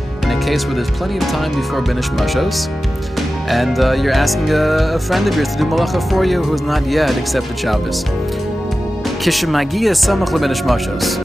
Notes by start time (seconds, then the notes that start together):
Already playing: C2 G#2 F#3 G#3 C#4 D#4 F#4 G#4 C#5 D#5 F#5
0.22 C#2 C#3 F3 B3 C#4 F4 G#4 B4 F5, kick, ride bell
0.56 ride bell
0.88 kick, ride bell
1.20 C#2 C#4 F4 G#4 B4 G#5, snare, clap, ride bell
1.53 A#5 C#6, ride bell
1.70 B5 D#6
1.86 C#2, kick, ride bell
2.03 C#6 F6
2.18 D#2 D#3 G3 A#3 C#4 D#4 G4 A#4 D#5, kick, ride bell
2.51 ride bell
2.83 kick, ride bell
3.16 D#2, snare, clap, ride bell
3.33 G5 A#5
3.49 D#5 G5, snare, ride bell
3.66 C#5 F5
3.81 G1 C5 D#5, kick, ride bell
3.98 A#4 C#5
4.12 G#1 G#2 F#3 G#3 C4 D#4 F#4 G#4 D#5, kick, ride bell
4.47 ride bell
4.78 kick, ride bell
5.11 G#1 B3 D#4 F#4 G#4 D#5, snare, clap
5.18 C4
5.31 snare
5.45 F5 G#5
5.61 G#5 C6, mid tom
5.77 C2 F#5 A#5, mid tom
5.94 F5 G#5, floor tom
6.09 C#2 C3 C#3 F3 G#3 D#4 F4 G#4 C#5 D#5 F5 C6, kick, closed hi-hat
6.43 closed hi-hat
6.75 C#4, kick, closed hi-hat
6.91 D#4
7.06 C2 C4 D#4 F4 G#4 D#5, snare, clap, closed hi-hat
7.23 G#4
7.39 A#4, snare, closed hi-hat
7.56 G#4
7.72 F1 F3 C4 D#4 C5, kick, closed hi-hat
7.89 A#4
8.06 F#1 G#3 A#3 D#4 F#4 G#4 C#5 G#5 A#5, kick, closed hi-hat
8.39 G#4, closed hi-hat
8.58 F#4
8.71 F4, kick, closed hi-hat
9.03 F1 A#3 D#4 F#4 G#4 C#5, snare, clap, closed hi-hat
9.37 closed hi-hat
9.70 F1, closed hi-hat
10.02 F#1 F#3 A#3 C#4 D#4 F4 F#4 C#5 F5, kick, closed hi-hat
10.29 F#4
10.36 F4, closed hi-hat
10.66 F#4, kick, closed hi-hat
10.84 D#4
11.00 F1 A#3 D#4 F4 F#4 A#4 C5, snare, clap, closed hi-hat